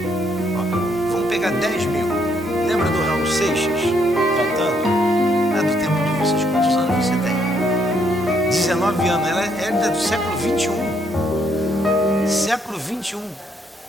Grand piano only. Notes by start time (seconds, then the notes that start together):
Already playing: B1 F#2 F#3 D#4 B4 B5
0.04 D#4 B4
0.39 F#3
0.73 A#1 D6
1.08 A#3
1.42 G#3 D#4
1.76 F2
2.10 D#4 G#4 D#6
2.46 A#3
2.79 D#2 D6
3.14 A#3
3.49 D#4 G4
3.83 A#2
4.16 D#4 G4 C6
4.50 A#3
4.84 G#2 A#5
5.19 C4
5.52 D#4 G#4
5.86 D#3
6.20 D#4 G#4 G#5
6.54 C4 F5
6.89 B1 F#5
7.23 B3
7.58 D#4 F#4
7.93 F#2
8.27 D#4 F#4 D#5
8.62 B3
8.98 A#1 G5
9.34 G#3
9.70 D#4 A#4 F5
10.06 F2
10.42 D#4 A#4
10.78 G#3
11.14 D#2
11.32 G3
11.50 D#4
11.67 G3
11.85 A#4 D#5
12.02 G3
12.20 D#4
12.37 D4